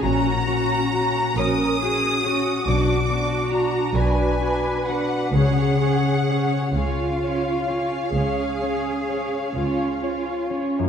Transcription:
X:1
M:12/8
L:1/8
Q:3/8=43
K:C#mix
V:1 name="Violin section"
a3 d'3 =d'2 a g2 f | f3 e8 z |]
V:2 name="Violin section"
a3 d'3 =d'2 a g2 f | f3 e8 z |]
V:3 name="Cello section"
F3 A G F F3 B3 | G3 E3 G3 E3 |]
V:4 name="Viola section"
[CF] [CF] [CF] [CF] [CF] [CF] [=DF] [DF] [DF] [DF] [DF] [DF] | [Cc] [Cc] [Cc] [Cc] [Cc] [Cc] [Cc] [Cc] [Cc] [Cc] [Cc] [Cc] |]
V:5 name="Harp"
[A,,Cc] C F c F C B,, B, F =d F B, | C, C c G c C G, C c G c C |]
V:6 name="Double bass section" clef=bass
A,,,3 A,,,3 B,,,3 B,,,3 | C,,3 C,,3 C,,3 C,,3 |]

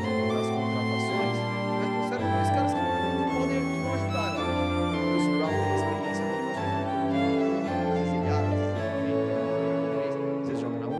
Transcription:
X:1
M:4/4
L:1/16
Q:1/4=109
K:Aphr
V:1 name="Violin"
c'2 d'2 c'8- c'3 z | g4 a4 ^c'6 e'2 | d'4 c'4 b4 b4 | a2 g2 f2 e2 g2 f2 e2 d2 |
^c12 z3 g |]
V:2 name="Violin section"
^F8 G8 | E4 A4 A2 G6 | F4 A4 B8 | G4 A4 A8 |
A12- A2 z2 |]
V:3 name="Violin section"
C8 D8 | E2 D2 ^C4 C4 E4 | D4 D4 G2 E2 D2 C2 | ^C8 D4 D4 |
^C12- C2 z2 |]
V:4 name="Harpsichord"
[CA]8 [B,DG]8 | [A,EA]16 | [DFA]8 [DEG]8 | [^CEA]8 [DFA]8 |
[A,EA]16 |]
V:5 name="Harpsichord" clef=bass
A,,8 B,,8 | G,,4 F,,4 E,,4 G,,4 | F,,4 F,4 G,,4 G,4 | G,,4 G,4 F,,4 G,,4 |
A,,4 B,,4 ^C,4 B,,4 |]
V:6 name="Viola section" clef=bass
A,8 G,8 | E,4 F,2 G,2 E,4 E,4 | F,2 F,2 E,2 D,2 D,4 E,4 | E,8 F,4 F,4 |
E,12- E,2 z2 |]
V:7 name="Cello section" clef=bass
A,,8 B,,8 | G,,4 F,,4 E,,4 G,,4 | F,,4 F,4 G,,4 G,4 | G,,4 G,4 F,,4 G,,4 |
A,,4 B,,4 ^C,4 B,,4 |]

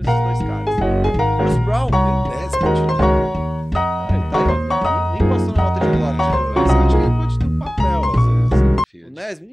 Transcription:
X:1
M:4/4
L:1/8
Q:"Swing" 1/4=163
K:Ebdor
V:1 name="Grand piano"
[Bfgb]3 [Aa] [Gdeg] [Aa] [Bfgb]2- | [Bfgb] z [dgbd']3 [cc'] [Begb] [cc'] | [dgbd']3 z [egbe']3 [dgbd'] | [cc'] [dgbd'] [egbe']3 z [egbe']2- |
[egbe'] [dgbd'] [cc'] [dgbd'] [egbe']3 z | z a b c' d'3 c' |]
V:2 name="Grand piano"
z6 z [E,A,DG] | z6 [E,A,DG] z | [E,A,DG] z6 [E,A,DG] | z4 [F,B,EA] z2 [E,A,DG] |
z3 [D,G,CF]2 [F,B,EA] z2 | z6 [E,A,DG] z |]
V:3 name="Upright bass" clef=bass
B,,,2 A,,,2 G,,,2 A,,,2 | B,,,2 C,,2 D,,2 E,,2 | D,, z E,,2 F,,2 (3G,, E,, D,, | E,,2 F,,2 G,,2 F,,2 |
E,,2 D,,2 C,,2 B,,,2 | E,, z D,,2 B,,,2 C,, z |]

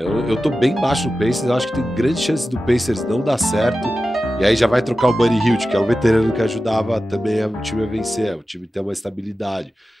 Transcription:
X:1
M:4/4
L:1/16
Q:"Swing" 1/4=144
K:Bb
V:1 name="Grand piano"
B2 d2 f2 _a2 g6 c2- | c4 z12 | a c e g a g f e4 z4 =b | c' a =e a g e _e d c B A G ^F4 |
z16 |]
V:2 name="Grand piano"
[B,,,D,]4 [_A,B,CDG]2 z2 F,,,4 [A,B,CDG]2 z2 | F,,,4 [_A,B,CDG]2 z2 [F,,,F,,]4 [A,B,CDG]2 z2 | [F,,A,]4 [A,DEFG]2 z2 C,,4 [A,DEFG]2 z2 | A,,,4 [A,CG]2 z2 D,,4 [CDE^F]2 z2 |
G,,4 [G,B,F]2 z2 [D,,D,]4 [G,B,F]2 z2 |]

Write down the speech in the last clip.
Eu, eu tô bem baixo no Pacers, eu acho que tem grandes chances do Pacers não dar certo. E aí já vai trocar o Buddy Hield, que é um veterano que ajudava também o time a vencer, o time ter uma estabilidade.